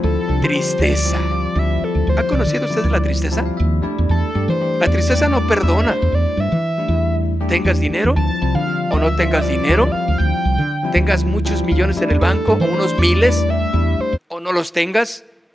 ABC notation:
X:1
M:4/4
L:1/16
Q:"Swing 16ths" 1/4=118
K:Dm
V:1 name="Analog synth lead"
A3 c3 d6 e2 A2 | c2 d6 z8 | A3 c3 d6 e2 c2 | d2 e6 z8 |
a3 f3 e4 d4 f2 | g6 z8 z2 | A3 c3 d4 e4 c2 |]
V:2 name="Tine electric piano"
z16 | z8 z2 a f e2 d2 | z16 | z16 |
z16 | z8 z2 g2 f2 d2 | z16 |]
V:3 name="Tine electric piano"
[F,G,CE]2 [F,G,CD]2 [F,G,CG]3 z [F,G,CE]2 [F,G,CF]2 [F,G,CE]4- | [F,G,CE]3 z2 [F,G,CE]4 z [F,G,CE]4 [G,A,DE]2- | [G,A,DE] z [G,A,DG]2 [G,A,DG]3 z [G,A,DG]2 [G,A,DE]2 [G,A,DE]4- | [G,A,DE]3 z2 [G,A,DE]4 z [G,A,DG]4- [G,A,DG] z |
[F,G,CE]2 [F,G,CE]2 [F,G,CF]3 z [F,G,CF]2 [F,G,CE]2 [F,G,CE]4- | [F,G,CE]3 z2 [F,G,CE]4 z [F,G,CE]4 [G,A,DE]2- | [G,A,DE] z [G,A,DE]2 [G,A,DE]3 z [G,A,DE]2 [G,A,DG]2 [G,A,DE]4 |]
V:4 name="Fretless electric bass" clef=bass
D,, z C,, D,3 D,,6 D,,2 z D,, | D,, z C,, D,3 D,,6 _E,,2 z =E,, | E,, z G,, E,3 E,,6 E,,2 z E,, | E,, z G,, E,3 E,,6 E,,2 z E,, |
D,, z C,, D,3 D,,6 D,,2 z D,, | D,, z C,, D,3 D,,6 D,,2 z E,, | E,, z G,, E,3 E,,6 E,,2 z E,, |]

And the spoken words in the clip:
tristeza. ¿Ha conocido ustedes la tristeza? La tristeza no perdona. Tengas dinero o no tengas dinero, tengas muchos millones en el banco o unos miles o no los tengas,